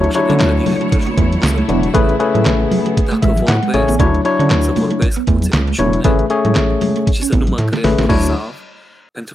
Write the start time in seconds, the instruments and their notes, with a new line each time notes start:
Already playing: string section D3 F#3 A3 E4 C#5
0.04 closed hi-hat, muted conga
0.15 tine electric piano F#3 D4 E4 C#5, muted clean electric guitar stroke, closed hi-hat
0.29 analog synth bass D3, clean electric guitar C#4, closed hi-hat, high conga
0.40 analog synth bass D2, snare, clap, closed hi-hat
0.55 muted conga
0.66 clean electric guitar A3, open hi-hat, high conga, low conga
0.81 clean electric guitar A3, closed hi-hat
0.92 muted clean electric guitar stroke, kick, closed hi-hat
1.06 clean electric guitar B3, closed hi-hat
1.17 analog synth bass E2, clean electric guitar A3, kick, closed hi-hat
1.31 closed hi-hat, high conga
1.42 analog synth bass C#2, snare, clap, closed hi-hat, muted conga
1.58 clean electric guitar A3, closed hi-hat, muted conga
1.68 analog synth bass E1, tine electric piano F#3 D4 E4 F#4, clean electric guitar B3, closed hi-hat, low conga
1.83 closed hi-hat
1.94 analog synth bass A1, string section C#3 B3 G#4, tine electric piano A3 C#4 G#4 B4, clean electric guitar A3, kick, closed hi-hat, low conga
2.09 closed hi-hat, muted conga
2.20 tine electric piano A3 C#4 G#4 B4, muted clean electric guitar stroke, closed hi-hat
2.35 analog synth bass A2, clean electric guitar G#3, closed hi-hat, high conga
2.45 analog synth bass A1, snare, clap, closed hi-hat, muted conga
2.60 muted conga
2.71 clean electric guitar F#3, open hi-hat, high conga, low conga
2.86 clean electric guitar F#3, closed hi-hat
2.97 muted clean electric guitar stroke, kick, closed hi-hat
3.11 clean electric guitar A3, closed hi-hat
3.22 analog synth bass A1, clean electric guitar G#3, tine electric piano E5, kick, closed hi-hat
3.37 closed hi-hat, high conga
3.47 analog synth bass A2, tine electric piano F#5, snare, clap, closed hi-hat, muted conga
3.63 clean electric guitar G#3, closed hi-hat, muted conga
3.74 analog synth bass A1, tine electric piano A3 C#4 G#4 C#5 G#5, muted clean electric guitar stroke, closed hi-hat, low conga
3.88 analog synth bass A1, clean electric guitar B3, closed hi-hat
3.99 analog synth bass D2, tine electric piano F#3 D4 E4 C#5, clean electric guitar D4, kick, closed hi-hat, low conga
4.14 closed hi-hat
4.25 tine electric piano F#3 D4 E4 C#5, muted clean electric guitar stroke, closed hi-hat
4.39 analog synth bass D3, clean electric guitar C#4, closed hi-hat, high conga
4.50 analog synth bass D2, snare, clap, closed hi-hat, muted conga
4.65 muted conga
4.76 clean electric guitar A3, open hi-hat, high conga, low conga
4.91 clean electric guitar A3, closed hi-hat
5.02 muted clean electric guitar stroke, kick, closed hi-hat
5.16 clean electric guitar B3, closed hi-hat, muted conga
5.27 analog synth bass E2, clean electric guitar A3, kick, closed hi-hat
5.42 closed hi-hat, high conga
5.52 analog synth bass C#2, snare, clap, closed hi-hat
5.67 clean electric guitar A3, closed hi-hat, muted conga
5.78 analog synth bass E1, tine electric piano F#3 D4 E4 C#5, clean electric guitar B3, closed hi-hat, low conga
5.93 closed hi-hat
6.04 analog synth bass A1, tine electric piano A3 C#4 G#4 B4, clean electric guitar A3, kick, closed hi-hat, low conga
6.19 closed hi-hat
6.30 tine electric piano A3 C#4 G#4 C#5, muted clean electric guitar stroke, closed hi-hat
6.45 analog synth bass A2, clean electric guitar G#3, closed hi-hat, high conga
6.55 analog synth bass A1, snare, clap, closed hi-hat
6.70 muted conga
6.81 clean electric guitar G#3, open hi-hat, high conga, low conga
6.96 clean electric guitar A3, closed hi-hat
7.07 muted clean electric guitar stroke, kick, closed hi-hat, muted conga
7.21 clean electric guitar C#4, closed hi-hat
7.33 analog synth bass A1, clean electric guitar B3, kick, closed hi-hat
7.47 closed hi-hat, high conga
7.58 analog synth bass A2, snare, closed hi-hat, muted conga
7.73 clean electric guitar A3, snare, closed hi-hat
7.84 analog synth bass A1, tine electric piano A3 C#4 G#4 B4, muted clean electric guitar stroke, snare, open hi-hat, low conga
7.98 analog synth bass A1, clean electric guitar B3, snare, closed hi-hat
8.09 analog synth bass D2, tine electric piano F#3 D4 E4 C#5, clean electric guitar A3, kick, crash, high conga